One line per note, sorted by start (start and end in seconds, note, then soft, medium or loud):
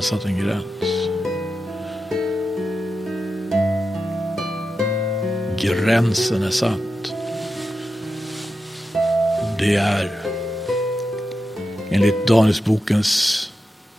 0.00 0.82 B2 medium
0.00 0.38 G4 medium
0.00 0.39 A4 soft
0.00 0.79 B4 medium
0.39 0.83 G4 medium
0.82 3.46 F#2 medium
0.82 1.23 A4 loud
1.25 2.09 D#4 medium
1.25 2.07 B4 loud
1.66 3.04 E4 soft
2.11 3.05 D#4 medium
2.11 3.46 A4 loud
2.57 3.50 F#3 medium
3.06 3.51 D#4 medium
3.51 4.76 G2 medium
3.51 4.34 E5 loud
3.94 4.36 E3 medium
4.37 4.75 E3 medium
4.37 4.75 B3 medium
4.37 4.78 D5 loud
4.79 6.12 A2 medium
4.79 5.65 C5 loud
5.22 5.68 F#3 medium
5.69 6.12 F#3 medium
5.69 6.12 C4 medium
5.69 6.14 A4 medium
6.17 8.92 B2 medium
6.17 7.52 F#4 medium
6.63 7.54 D#4 medium
7.09 8.49 E4 soft
7.55 8.49 D#4 soft
8.02 8.95 D#3 soft
8.50 8.96 D#4 soft
8.95 10.68 E2 medium
8.95 9.79 E5 medium
9.38 10.24 G4 soft
9.81 11.11 A4 soft
9.81 10.23 D5 medium
10.25 11.11 G4 soft
10.25 10.66 C5 medium
10.68 11.56 B2 soft
10.68 11.52 B4 medium
11.13 11.56 G4 soft
11.56 12.49 F#2 medium
11.56 11.78 A4 medium
11.78 12.00 C5 medium
12.01 12.49 D#4 soft
12.01 12.49 B4 medium
12.43 12.49 E4 soft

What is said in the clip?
satt en gräns. Gränsen är satt. Det är enligt Danielsbokens